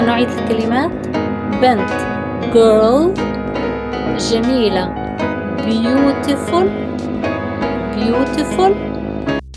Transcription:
Already playing: G#2 B2 G#3 B3 A#4 B4
0.00 B2 D#4 G#4 C#5
0.13 G#1
0.38 G#1 A#3
0.63 G#1
0.89 G#1
1.14 G#1 G#2 B3 D#4 G#4 A#4
1.40 G#1
1.53 C#4
1.77 B3 D#4 G#4 B4
1.89 G#1 B3 D#4 G#4 C#5
2.16 G#1
2.41 G#1 A#3
2.66 G#1
2.92 G#1
3.17 G#1 G#2 B3 D#4 G#4 A#4
3.43 G#1
3.54 B3 C#4 D#4 G#4 A4
3.63 A#4
3.93 G#1 B3
4.06 B2 D#4 G#4 A#4
4.19 G#1
4.44 A#3
4.70 G#1 G#5
4.95 G#1 F#5
5.19 G#1 G#2 G#3 B3 D#4 E4 G#4 B4
5.46 G#1
5.58 C#4
5.83 B3 E4 G#4 C#5
5.95 G#1 B3 E4 G#4 A#4
6.22 G#1
6.48 G#1 G#3
6.73 G#1
6.98 G#1
7.22 G#1 G#2 B3 D#4 E4 G#4 C#5
7.50 G#1
7.61 B3 C#4 E4 G#4 A#4
8.01 G#1 B3
8.13 B3 E4 G#4 B4
8.26 G#1
8.51 G#1 G#3
8.77 G#1
9.02 G#1
9.26 C#2 C#3 G#3 C#4 D#4 E4 G#4 C#5

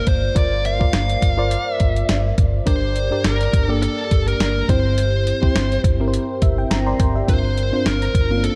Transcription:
Already playing: G2 A#3 F4 A#4 C5 D5 F5
0.07 G1 C5, kick, closed hi-hat
0.35 G1 G2 F4 A#4 C5 D5, kick, closed hi-hat
0.65 F5, closed hi-hat
0.80 F4 A#4 C5 D5, kick
0.93 G1, snare, closed hi-hat
1.09 closed hi-hat
1.22 G1, kick, closed hi-hat
1.37 F4 A#4 C5 D5
1.51 closed hi-hat
1.74 E5
1.80 G1, kick, closed hi-hat
1.96 closed hi-hat
2.09 G1, snare, closed hi-hat
2.38 G1, kick, closed hi-hat
2.66 G1 G2 D4 G4 A#4 C5 D5, kick, closed hi-hat
2.96 closed hi-hat
3.11 D4 G4 A#4 D5
3.24 G1 A#4, snare, closed hi-hat
3.41 closed hi-hat
3.53 G1, kick, closed hi-hat
3.68 A#3 D4 G4 A4 D5
3.83 A4, closed hi-hat
4.11 G1, kick, closed hi-hat
4.28 A#4, closed hi-hat
4.40 G1, snare, closed hi-hat
4.69 G1 G2 C4 E4 G4 C5, kick, closed hi-hat
4.98 closed hi-hat
5.27 closed hi-hat
5.42 C4 E4 G4 C5, kick
5.55 G1, snare, closed hi-hat
5.72 closed hi-hat
5.84 G1, kick, closed hi-hat
6.00 C4 E4 G4 A#4
6.08 C5
6.14 closed hi-hat
6.42 G1 E5, kick, closed hi-hat
6.58 G5
6.71 G1 A#5, snare, closed hi-hat
6.87 D5 A#5 C6
7.00 G1 A#4 G5, kick, closed hi-hat
7.16 G4 E5
7.28 G1 G2 C4 D4 F4 A#4 C5, kick, closed hi-hat
7.58 closed hi-hat
7.72 C4 D4 F4 C5
7.86 G1 A#4, snare, closed hi-hat
8.02 closed hi-hat
8.15 G1, kick, closed hi-hat
8.30 A#3 C4 C#4 F4
8.38 D4
8.44 A4, closed hi-hat

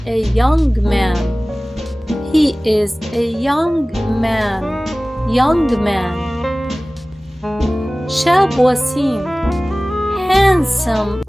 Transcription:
Already playing: A1 B2 E3 G3 D4 E4 G4
0.23 A#1, brush sweep, snare
0.85 G#3 A#3 C#4
0.89 A#4
1.14 brush sweep, snare, hi-hat pedal
1.19 D#5
1.47 C2 C#5
1.76 C#2 C5, snare
2.07 D#2 G3 C#4, brush sweep, snare
2.11 D#4 A#4
3.01 C5, brush sweep, snare, hi-hat pedal
3.34 C#5
3.66 D#5
3.93 G#1 A#3 C4 G4 G#4, brush sweep, snare
4.61 D#4
4.86 brush sweep, snare, hi-hat pedal
4.93 C4
5.16 A#1
5.47 G1 C4 D4 A#4
5.53 A#3
5.77 D#2, brush sweep
6.43 C4
6.69 brush sweep, snare, hi-hat pedal
7.43 G#3
7.59 D2 D3 A3 C4, brush sweep, snare
7.64 A3 F4
7.88 B3
8.07 C4
8.37 A#3
8.50 brush sweep, snare, hi-hat pedal
8.58 B3
8.81 C4
9.00 D4
9.26 E4
9.42 C#2 D#3 B3 C#4 F4, brush sweep
9.51 F4
9.71 G4
9.90 G#4
10.17 F#4
10.34 B1, brush sweep, snare, hi-hat pedal
10.38 G4
10.60 B3
10.79 D#4
10.94 snare
11.05 A4

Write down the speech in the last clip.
a young man. He is a young man. Young man. شاب وسيم. Handsome